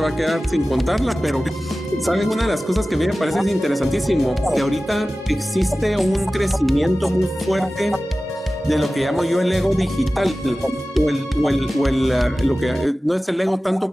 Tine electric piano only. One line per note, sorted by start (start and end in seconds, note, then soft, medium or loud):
0.00 1.00 A#3 medium
0.00 0.98 C#4 soft
0.00 0.27 D#4 medium
0.00 0.27 F4 medium
0.00 0.50 F#4 medium
0.00 1.00 G#4 medium
0.00 1.00 A#4 loud
0.27 0.51 F4 medium
0.50 1.18 F#4 medium
0.98 2.04 F#3 medium
0.98 2.04 C#4 soft
0.98 2.05 F4 medium
1.69 1.92 F#4 medium
1.93 2.15 D#4 medium
2.05 2.37 F#3 soft
2.05 2.37 C#4 soft
2.05 2.38 F4 soft
2.17 2.42 G#4 medium
2.40 2.65 A#4 loud
2.64 2.89 F#4 medium
2.88 3.13 G#4 medium
3.12 3.37 A#4 medium
3.36 3.60 C5 medium
3.60 3.70 C#5 loud
3.83 4.31 A#3 medium
3.83 4.31 C#4 soft
3.83 4.31 F#4 medium
3.83 4.08 C#5 loud
4.07 4.32 C5 loud
4.31 6.05 C#5 medium
6.68 7.16 F#3 medium
6.68 7.16 C#4 soft
6.68 7.17 F4 medium
6.68 7.25 A#4 medium
7.23 7.72 C5 medium
7.76 8.12 C#5 medium
8.12 8.30 D#5 loud
8.30 8.37 C#5 medium
8.47 8.63 D#5 medium
8.83 9.01 C#5 loud
9.00 9.19 C5 medium
9.19 10.93 A#4 medium
9.89 12.35 A#3 medium
9.89 12.35 C#4 medium
9.89 12.35 F#4 medium
12.38 12.86 F#3 medium
12.38 12.86 C#4 medium
12.38 12.86 F4 medium
12.75 12.86 D#5 loud